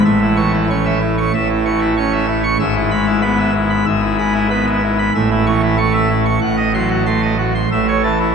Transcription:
0.05 1.32 A1 medium
0.05 1.31 A2 medium
0.05 0.19 E5 medium
0.21 0.36 E4 medium
0.37 0.66 E3 medium
0.37 0.51 C#6 loud
0.54 0.68 E4 medium
0.70 0.98 C#4 medium
0.70 0.84 C#6 medium
0.85 0.99 E5 medium
1.01 1.15 E4 medium
1.18 1.31 C#6 medium
1.33 2.57 A1 medium
1.33 2.56 A2 medium
1.33 1.47 E5 medium
1.50 1.63 E4 medium
1.65 1.93 E3 medium
1.65 1.79 C#6 medium
1.81 1.95 E4 medium
1.97 2.25 C#4 medium
1.97 2.11 C#6 medium
2.13 2.27 E5 medium
2.28 2.42 E4 medium
2.43 2.57 C#6 medium
2.59 3.84 G#1 medium
2.59 3.84 G#2 loud
2.59 2.74 E5 medium
2.75 2.90 E4 medium
2.91 3.20 G#3 medium
2.91 3.05 B5 loud
3.07 3.21 E4 medium
3.22 3.51 B3 medium
3.22 3.37 B5 medium
3.38 3.53 E5 medium
3.55 3.69 E4 medium
3.70 3.85 B5 medium
3.86 5.10 G#1 medium
3.86 5.10 G#2 medium
3.86 4.01 E5 medium
4.02 4.17 E4 medium
4.19 4.47 G#3 medium
4.19 4.33 B5 medium
4.34 4.49 E4 medium
4.50 4.79 B3 medium
4.50 4.65 B5 medium
4.67 4.81 E5 medium
4.83 4.97 E4 medium
4.99 5.12 B5 medium
5.15 6.38 A1 medium
5.15 6.38 A2 medium
5.15 5.29 E5 medium
5.31 5.45 E4 medium
5.46 5.75 E3 medium
5.46 5.60 C#6 loud
5.63 5.76 E4 medium
5.77 6.06 A3 medium
5.77 5.92 C#6 medium
5.94 6.08 E5 medium
6.09 6.24 E4 medium
6.25 6.39 C#6 medium
6.41 7.66 A1 medium
6.41 7.66 A2 medium
6.41 6.56 F#5 medium
6.57 6.72 D#5 medium
6.74 7.02 F#3 medium
6.74 6.88 C6 loud
6.90 7.04 F#4 medium
7.06 7.35 A3 medium
7.06 7.20 C6 medium
7.23 7.37 D#5 medium
7.39 7.53 F#4 medium
7.55 7.68 C6 medium
7.72 8.35 A1 medium
7.72 8.35 A2 medium
7.72 7.86 E5 medium
7.88 8.02 C#5 medium
8.04 8.32 E3 medium
8.04 8.17 A5 medium
8.20 8.34 E4 medium

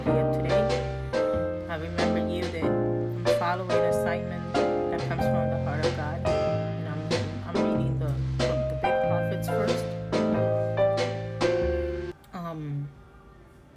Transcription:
0.05 1.10 C2 medium
0.05 0.45 A#3 medium
0.05 0.46 D4 medium
0.05 0.46 D#4 medium
0.05 0.46 G4 medium
0.05 0.50 A#4 medium
0.05 0.47 D#5 medium
0.05 brush sweep medium
0.05 kick soft
0.49 1.31 G4 medium
0.49 1.31 A#4 medium
0.49 1.16 D5 medium
0.49 snare soft
0.69 snare medium
0.69 hi-hat pedal soft
1.13 1.97 D#4 medium
1.13 2.38 A4 medium
1.13 2.38 C5 medium
1.13 muted upright bass stroke soft
1.13 snare soft
1.33 2.58 F2 medium
1.33 brush sweep soft
1.33 kick soft
1.98 2.37 A3 soft
1.98 2.38 C4 soft
1.98 2.38 D#4 soft
1.98 2.38 G4 medium
1.98 snare medium
1.98 hi-hat pedal medium
2.42 snare soft
2.62 3.86 A#1 medium
2.62 3.01 G#3 medium
2.62 3.02 C4 medium
2.62 3.02 D4 soft
2.62 3.02 F4 medium
2.62 brush sweep soft
2.62 kick soft
3.25 3.35 D5 medium
3.25 snare medium
3.25 hi-hat pedal medium
3.69 4.54 G#4 medium
3.69 4.95 C5 medium
3.69 4.30 D#5 medium
3.69 snare soft
3.90 4.94 F1 medium
3.90 brush sweep soft
3.90 kick soft
4.54 4.94 G#3 soft
4.54 4.94 C4 soft
4.54 4.94 D4 soft
4.54 4.94 F4 medium
4.54 5.15 G#4 medium
4.54 5.16 D5 medium
4.54 5.15 F5 medium
4.54 snare medium
4.54 hi-hat pedal medium
4.97 5.17 C2 medium
4.97 snare soft
5.18 6.43 F1 medium
5.18 6.44 C5 medium
5.18 6.23 D#5 medium
5.18 6.30 G5 medium
5.18 brush sweep soft
5.18 kick soft
5.83 snare medium
5.83 hi-hat pedal medium
6.25 7.51 G4 medium
6.25 7.51 A4 medium
6.25 7.50 D#5 medium
6.25 kick medium
6.25 ride medium
6.47 7.07 A1 medium
6.47 brush sweep soft
7.10 7.71 G1 medium
7.10 snare medium
7.10 hi-hat pedal medium
7.54 7.73 G3 medium
7.54 7.73 A3 medium
7.54 7.73 C4 medium
7.54 7.74 D#4 medium
7.54 snare soft
7.75 8.79 C2 medium
7.75 brush sweep soft
7.75 kick soft
8.39 8.81 D#5 medium
8.39 snare medium
8.39 hi-hat pedal soft
8.82 9.47 C5 medium
8.82 10.09 D#5 medium
8.82 9.44 G5 loud
8.82 muted upright bass stroke soft
9.03 10.28 A1 medium
9.03 brush sweep soft
9.03 kick soft
9.48 10.29 A4 medium
9.48 10.29 C5 medium
9.48 10.08 F5 medium
9.67 snare medium
9.67 hi-hat pedal medium
10.12 10.31 G3 medium
10.12 10.31 A3 medium
10.12 10.31 C4 medium
10.12 10.31 D#4 medium
10.12 snare soft
10.32 11.57 A1 medium
10.32 10.77 G4 medium
10.32 11.40 C5 medium
10.32 10.74 D#5 medium
10.32 brush sweep soft
10.32 kick soft
10.77 11.58 G4 medium
10.77 11.43 D5 medium
10.97 snare medium
10.97 hi-hat pedal soft
11.41 12.12 F4 medium
11.41 12.12 F#4 medium
11.41 12.12 C5 medium
11.41 snare medium
11.41 ride medium
11.61 12.12 D2 medium
11.61 brush sweep soft

